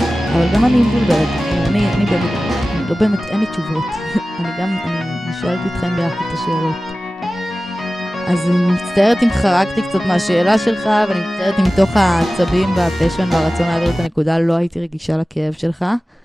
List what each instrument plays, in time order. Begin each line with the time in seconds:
Already playing: picked electric bass D#1, distorted electric guitar F#2
0.00 distorted electric guitar C#3 F#3 A#3 C#4 F#4, lead electric guitar G#5, snare, crash
0.26 picked electric bass D2, distorted electric guitar F#3 A#3 C#4 F#4, lead electric guitar F#5, crash
0.40 distorted electric guitar F#3 A#3 C#4 F#4
0.54 picked electric bass C#2, distorted electric guitar C#3 G#3 C#4 F4 G#4, kick, crash
0.83 crash
0.95 distorted electric guitar C#4 F4 G#4
1.09 picked electric bass C#2, distorted electric guitar C#3 G#3 C#4 F4 G#4, lead electric guitar D#5, snare, crash
1.37 distorted electric guitar G#3 C#4 F4 G#4, lead electric guitar C#5, crash
1.51 picked electric bass A#1, muted distorted electric guitar stroke, kick
1.65 lead electric guitar F5, kick
1.78 distorted electric guitar C#4 F4 G#4, kick
1.93 picked electric bass A#1, muted distorted electric guitar stroke, kick
2.07 distorted electric guitar C#4 F4 G#4, mid tom
2.20 distorted electric guitar C#3 G#3 C#4 F4 G#4, lead electric guitar D#5, mid tom
2.35 mid tom
2.48 picked electric bass C#2, distorted electric guitar G#3 C#4 F4 G#4, snare
2.62 distorted electric guitar C#4 F4 G#4, lead electric guitar C#5, kick
2.77 clean electric guitar D#2, lead electric guitar F5
3.04 clean electric guitar F#3
3.19 lead electric guitar D#5
3.33 clean electric guitar D#3
3.60 clean electric guitar F#3
3.75 lead electric guitar B4
3.88 clean electric guitar A#3, lead electric guitar A#4
4.16 clean electric guitar D#3
4.43 clean electric guitar A#3, lead electric guitar F5
4.72 clean electric guitar D#4
4.87 lead electric guitar D#5
4.99 clean electric guitar B2, lead electric guitar F#5
5.27 clean electric guitar B3
5.43 lead electric guitar F5
5.55 clean electric guitar F#3
5.83 clean electric guitar B3
5.98 lead electric guitar C#5
6.11 clean electric guitar D#4, lead electric guitar B4
6.39 clean electric guitar F#3
6.67 clean electric guitar D#4, lead electric guitar A#4
6.94 clean electric guitar F#4
7.22 clean electric guitar F#2, lead electric guitar A#4
7.50 clean electric guitar A#3
7.78 clean electric guitar F#3, lead electric guitar D#5
8.06 clean electric guitar A#3
8.14 lead electric guitar C#5
8.33 clean electric guitar C#4, lead electric guitar C#5
8.62 clean electric guitar F#3
8.70 lead electric guitar D#5
8.88 clean electric guitar C#4, lead electric guitar D#5
9.17 clean electric guitar F#4
9.31 lead electric guitar C#5
9.45 clean electric guitar C#3
9.72 clean electric guitar C#4
10.00 clean electric guitar G#3, lead electric guitar D#5
10.27 clean electric guitar C#4
10.55 clean electric guitar F4, lead electric guitar C#5
10.83 clean electric guitar G#3
11.11 clean electric guitar F4, lead electric guitar D#5
11.38 clean electric guitar G#4
11.52 lead electric guitar C#5
11.65 clean electric guitar D#2, picked electric bass D#2, lead electric guitar F5, kick, open hi-hat
11.93 picked electric bass D#2, clean electric guitar F#3
12.08 lead electric guitar D#5
12.20 clean electric guitar D#3, snare, open hi-hat
12.48 clean electric guitar F#3, kick
12.62 picked electric bass F#2, lead electric guitar B4
12.75 picked electric bass D#2, clean electric guitar A#3, lead electric guitar A#4, open hi-hat
13.03 clean electric guitar D#3, kick
13.30 picked electric bass D#2, clean electric guitar A#3, lead electric guitar F5, snare, open hi-hat
13.59 clean electric guitar D#4
13.72 picked electric bass D#3, lead electric guitar D#5
13.86 picked electric bass B1, clean electric guitar B2, lead electric guitar F#5, kick, open hi-hat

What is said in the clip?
אבל גם אני מבולבלת, אני, אני, אני באמת, אני לא באמת, אין לי תשובות. אני גם, אני, אני שואלת איתכם ביחד את השאלות. אז אני מצטערת אם חרגתי קצת מהשאלה שלך, ואני מצטערת אם מתוך העצבים והפשן והרצון להעביר את הנקודה לא הייתי רגישה לכאב שלך.